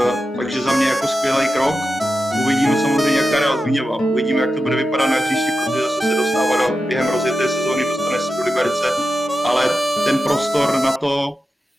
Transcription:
Already playing: steel-string acoustic guitar E2 D4 G#4, harmonica G#5
0.04 steel-string acoustic guitar G#3
0.34 steel-string acoustic guitar B3
0.52 steel-string acoustic guitar D4
0.68 steel-string acoustic guitar E2 G#4, harmonica C#5
1.01 harmonica E5
1.34 steel-string acoustic guitar D4
1.66 steel-string acoustic guitar F#2, harmonica F#5
2.00 steel-string acoustic guitar G#2, harmonica E5
2.32 steel-string acoustic guitar A2, harmonica F#5
2.65 steel-string acoustic guitar B2 D#3 A3 D#4, harmonica G#5
2.98 harmonica D#5
3.31 steel-string acoustic guitar D#4
3.65 steel-string acoustic guitar B2
3.99 steel-string acoustic guitar A3
4.32 steel-string acoustic guitar D#4
4.65 steel-string acoustic guitar B2 D#4
5.00 harmonica G5
5.33 steel-string acoustic guitar D#4
5.66 steel-string acoustic guitar B2, harmonica D5
6.00 steel-string acoustic guitar A3, harmonica G5
6.33 steel-string acoustic guitar D#4, harmonica G#5
6.66 steel-string acoustic guitar E2 E3 G#3 D4 G#4
6.99 steel-string acoustic guitar D4, harmonica E5
7.32 harmonica D5
7.65 steel-string acoustic guitar E2
7.97 steel-string acoustic guitar G#3, harmonica D5
8.30 harmonica E5
8.63 steel-string acoustic guitar E2 G#4, harmonica D5
8.97 steel-string acoustic guitar D4
9.29 harmonica D5
9.62 steel-string acoustic guitar E2
9.96 steel-string acoustic guitar G#3
10.28 harmonica E5
10.61 steel-string acoustic guitar E2 G#4

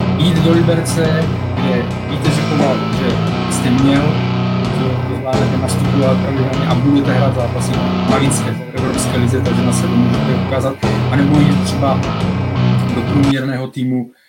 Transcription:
0.01 picked electric bass B0, distorted electric guitar B1 F#2
0.20 picked electric bass B0, distorted electric guitar B1 F#2
0.36 picked electric bass B0, distorted electric guitar B1 F#2, kick, snare
0.53 picked electric bass B0, distorted electric guitar B1 F#2, crash
0.88 picked electric bass B0, distorted electric guitar B1 F#2
1.04 picked electric bass A1, distorted electric guitar A2 E3, kick
1.22 picked electric bass B0, distorted electric guitar B1 F#2, kick, crash
1.56 picked electric bass B1, distorted electric guitar B2 F#3
1.73 picked electric bass B0, distorted electric guitar B1 F#2
1.91 crash
2.08 picked electric bass B0, distorted electric guitar B1 F#2
2.24 picked electric bass A1, distorted electric guitar A2 E3 A3, kick, crash
2.59 snare, crash
2.93 picked electric bass B0, distorted electric guitar B1 F#2, kick
3.10 picked electric bass A1, distorted electric guitar A2 E3, kick, snare
3.27 picked electric bass B0, distorted electric guitar B1 F#2 B2, crash
3.79 picked electric bass D1, distorted electric guitar D2 A2, kick
3.96 picked electric bass B0, distorted electric guitar B1 F#2 B2, kick, crash
4.65 picked electric bass D1, distorted electric guitar D2 A2, kick, crash
4.81 picked electric bass B0, distorted electric guitar B1 F#2
5.33 picked electric bass E1, distorted electric guitar E2 B2, kick, snare, crash
5.49 picked electric bass B0, distorted electric guitar B1 F#2
5.67 picked electric bass B0, distorted electric guitar B1 F#2
5.85 picked electric bass B0, distorted electric guitar B1 F#2, kick, snare
6.01 picked electric bass B0, distorted electric guitar B1 F#2, crash
6.36 picked electric bass B0, distorted electric guitar B1 F#2
6.53 picked electric bass A1, distorted electric guitar A2 E3, kick
6.71 picked electric bass B0, distorted electric guitar B1 F#2, kick, crash
7.04 picked electric bass B1, distorted electric guitar B2 F#3
7.21 picked electric bass B0, distorted electric guitar B1 F#2
7.39 crash
7.57 picked electric bass B0, distorted electric guitar B1 F#2
7.74 picked electric bass B0, distorted electric guitar B1 F#2 B2, kick
8.08 picked electric bass B0, distorted electric guitar B1 F#2, snare, crash
8.25 picked electric bass D1, distorted electric guitar D2 A2, kick
8.42 muted distorted electric guitar stroke, muted picked electric bass stroke
8.76 picked electric bass B0, distorted electric guitar B1 F#2, crash
8.93 picked electric bass E1, distorted electric guitar E2 B2, kick
9.10 picked electric bass B0, distorted electric guitar B1 F#2
9.45 picked electric bass B0, distorted electric guitar B1 F#2 B2, kick, crash
10.14 picked electric bass D1, distorted electric guitar D2 A2, kick, crash
10.30 picked electric bass B0, distorted electric guitar B1 F#2
10.82 picked electric bass E1, distorted electric guitar E2 B2, kick, snare, crash
11.00 picked electric bass B0, distorted electric guitar B1 F#2
11.17 picked electric bass B0, distorted electric guitar B1 F#2
11.34 picked electric bass B0, distorted electric guitar B1 F#2, kick, snare
11.51 picked electric bass B0, distorted electric guitar B1 F#2, crash
11.87 picked electric bass B0, distorted electric guitar B1 F#2
12.03 picked electric bass A1, distorted electric guitar A2 E3, kick
12.20 picked electric bass B0, distorted electric guitar B1 F#2, kick, crash
12.55 picked electric bass B1, distorted electric guitar B2 F#3
12.71 picked electric bass B0, distorted electric guitar B1 F#2
12.89 crash
13.06 picked electric bass B0, distorted electric guitar B1 F#2
13.23 picked electric bass A1, distorted electric guitar A2 E3 A3, kick, crash

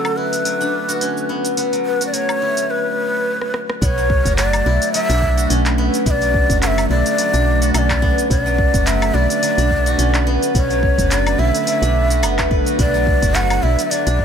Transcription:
Already playing: synth drone D3 A3 B4, guzheng F#3 B3 C#4 E4 F#4, ney A4
0.05 low woodblock, shaker
0.16 guzheng E4, ney B4
0.33 open hi-hat, shaker
0.45 guzheng F#3, open hi-hat, shaker
0.61 guzheng D4, shaker
0.88 guzheng F#4, open hi-hat, shaker
1.01 guzheng C#4, open hi-hat, shaker
1.17 shaker
1.29 guzheng B3
1.45 open hi-hat, shaker
1.57 guzheng B3, open hi-hat, shaker
1.73 guzheng F#3, open hi-hat, shaker
1.86 ney B4
2.01 guzheng F#4, open hi-hat, shaker
2.07 ney D5
2.13 guzheng F#3, ney C#5, open hi-hat, shaker
2.29 low woodblock, shaker
2.42 guzheng E4
2.57 open hi-hat, shaker
2.70 ney B4
3.41 cross-stick
3.54 cross-stick
3.70 cross-stick
3.82 fm bass B1, synth drone D3 A3 B4, guzheng B3, ney C#5 D5, kick, open hi-hat, shaker
3.98 guzheng F#3, shaker
4.10 kick
4.25 fm bass F#1, guzheng F#4, kick, open hi-hat, shaker
4.37 guzheng F#3, ney D5, clap, open hi-hat, shaker
4.53 open hi-hat, low woodblock, shaker
4.66 fm bass B1, guzheng E4
4.82 open hi-hat, shaker
4.93 guzheng F#3, ney E5, open hi-hat, shaker
5.09 fm bass B1, guzheng D4, open hi-hat, shaker
5.22 kick
5.37 guzheng F#4, open hi-hat, shaker
5.50 fm bass B1, guzheng C#4, open hi-hat, shaker
5.66 clap, open hi-hat, shaker
5.78 guzheng B3
5.94 open hi-hat, shaker
6.06 fm bass B1, guzheng B3, ney E5, kick, open hi-hat, shaker
6.11 ney D5
6.21 guzheng F#3, open hi-hat, shaker
6.34 kick
6.50 fm bass F#1, guzheng F#4, kick, open hi-hat, shaker
6.62 guzheng F#3, ney F#5, clap, open hi-hat, shaker
6.67 ney E5
6.78 open hi-hat, low woodblock, shaker
6.90 fm bass B1, guzheng E4, ney D5
7.06 open hi-hat, shaker
7.18 guzheng F#3, open hi-hat, shaker
7.33 fm bass B1, guzheng D4, open hi-hat, shaker
7.62 guzheng F#4, open hi-hat, shaker
7.74 fm bass B1, guzheng C#4, ney E5, open hi-hat, low woodblock, shaker
7.78 ney D5
7.90 kick, clap, open hi-hat, low woodblock, shaker
8.02 guzheng B3, kick
8.18 open hi-hat, shaker
8.30 fm bass B1, guzheng B3, ney D5, kick, open hi-hat, shaker
8.46 guzheng F#3, shaker
8.58 kick
8.74 fm bass F#1, guzheng F#4, kick, open hi-hat, shaker
8.86 guzheng F#3, ney E5, clap, open hi-hat, shaker
9.02 open hi-hat, low woodblock, shaker
9.14 fm bass B1, guzheng E4, ney D5
9.30 open hi-hat, shaker
9.43 guzheng F#3, open hi-hat, shaker
9.58 fm bass B1, guzheng D4, open hi-hat, shaker
9.71 kick
9.86 guzheng F#4, open hi-hat, shaker
9.98 fm bass B1, guzheng C#4, open hi-hat, shaker
10.14 clap, open hi-hat, shaker
10.27 guzheng B3
10.42 open hi-hat, shaker
10.55 fm bass B1, guzheng B3, ney C#5, kick, open hi-hat, shaker
10.70 guzheng F#3, open hi-hat, shaker
10.83 kick
10.98 fm bass F#1, guzheng F#4, kick, open hi-hat, shaker
11.11 guzheng F#3, ney D5, clap, open hi-hat, shaker
11.27 open hi-hat, low woodblock, shaker
11.39 fm bass B1, guzheng E4, ney E5
11.55 open hi-hat, shaker
11.67 guzheng F#3, open hi-hat, shaker
11.82 fm bass B1, guzheng D4, open hi-hat, shaker
12.10 guzheng F#4, open hi-hat, shaker
12.23 fm bass F#1, guzheng B3, open hi-hat, low woodblock, shaker
12.38 guzheng A4, kick, clap, open hi-hat, low woodblock, shaker
12.51 guzheng B4, kick
12.66 guzheng F#4, open hi-hat, shaker
12.79 fm bass B1, guzheng B3, ney D5, kick, open hi-hat, shaker
12.94 guzheng F#3, shaker
13.07 kick
13.22 fm bass F#1, guzheng F#4, kick, open hi-hat, shaker
13.35 guzheng F#3, ney F#5, clap, open hi-hat, shaker
13.50 open hi-hat, low woodblock, shaker
13.63 fm bass B1, guzheng E4, ney E5
13.79 open hi-hat, shaker
13.91 guzheng F#3, ney D5, open hi-hat, shaker
14.07 fm bass B1, guzheng D4, open hi-hat, shaker
14.19 kick

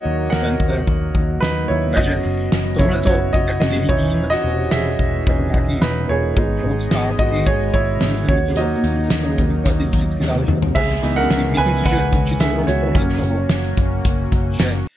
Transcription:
Already playing: grand piano F#3 A#3 D#4 F#4 C#5 D#5, analog synth pad F#3 A#3
0.06 picked electric bass D#2
0.30 picked electric bass D#2, grand piano A#4 F#5, snare
0.60 picked electric bass D#2, kick
0.87 picked electric bass D#2, kick
1.15 picked electric bass D#2, kick
1.40 picked electric bass D#2, grand piano D#4 B4, snare
1.68 picked electric bass D#2, grand piano E4 C#5
1.96 picked electric bass F#1, grand piano F#3 B3 C#4 F#4 D#5, analog synth pad B3 C#4, kick
2.25 picked electric bass F#1
2.52 picked electric bass F#1, snare
2.79 picked electric bass F#1, grand piano E4 C#5, kick
3.06 picked electric bass F#1, grand piano F#4 C#5, kick
3.33 picked electric bass F#1, grand piano F#4 D#5, kick
3.60 picked electric bass F#1, grand piano F#4 D#5, snare
3.89 picked electric bass E1, grand piano E3 C#4 D#4 E4 C#5, analog synth pad E3, kick
4.30 grand piano F#4 D#5, snare
4.44 picked electric bass E1
4.71 picked electric bass E1, grand piano G#4 E5, snare
4.99 picked electric bass E1, kick
5.27 picked electric bass E1, grand piano E3 C#4 D#4, kick
5.54 picked electric bass E1, kick
5.81 picked electric bass E1, grand piano D#4 B4, snare
6.09 picked electric bass E1, grand piano G#4 C#5
6.36 picked electric bass G#1, analog synth pad G#3 B3 D#5, grand piano G#3 B3 D#4, kick
6.64 picked electric bass G#1
6.91 picked electric bass G#1, snare
7.19 picked electric bass G#1, grand piano F#4 D#5, kick
7.46 picked electric bass G#1, grand piano G#4 C#5, kick
7.74 picked electric bass G#1, grand piano E4 C#5, kick
8.01 picked electric bass G#1, snare
8.28 picked electric bass D#2, analog synth pad F#3 A#3 D#4, grand piano F#4 C#5, kick
8.56 grand piano F#3 A#3 D#4 F#4 D#5, closed hi-hat
8.84 picked electric bass D#2, closed hi-hat
9.10 picked electric bass D#2, snare, closed hi-hat
9.38 picked electric bass D#2, kick, closed hi-hat
9.66 picked electric bass D#2, kick, closed hi-hat
9.93 picked electric bass D#2, kick, closed hi-hat
10.21 picked electric bass D#2, snare
10.35 high tom
10.48 picked electric bass D#2, mid tom
10.62 floor tom
10.75 picked electric bass C#2, analog synth pad C#3 E3 G#3 B3 C#4, grand piano G#4 E5, kick, crash
10.90 snare
11.02 picked electric bass C#2, grand piano E3 B3 D#4, closed hi-hat
11.16 grand piano A#4 F#5
11.30 picked electric bass C#2, snare, closed hi-hat
11.57 picked electric bass C#2, grand piano B4 G#5, closed hi-hat
11.86 picked electric bass C#2, grand piano B4 F#5, kick, closed hi-hat
12.13 picked electric bass C#2, kick, closed hi-hat
12.27 closed hi-hat
12.40 picked electric bass C#2, grand piano G#4 E5, snare, closed hi-hat
12.67 picked electric bass C#2, grand piano F#4 C#5, closed hi-hat
12.94 picked electric bass F#1, grand piano F#3 A#3 C#4, analog synth pad A#3 C#4 F#4, kick, closed hi-hat
13.09 snare
13.23 picked electric bass F#1, closed hi-hat
13.49 picked electric bass F#1, snare, closed hi-hat
13.64 closed hi-hat
13.77 picked electric bass F#1, kick, closed hi-hat
14.05 picked electric bass F#1, kick, closed hi-hat
14.32 picked electric bass F#1, kick, closed hi-hat
14.59 picked electric bass F#1, snare, closed hi-hat

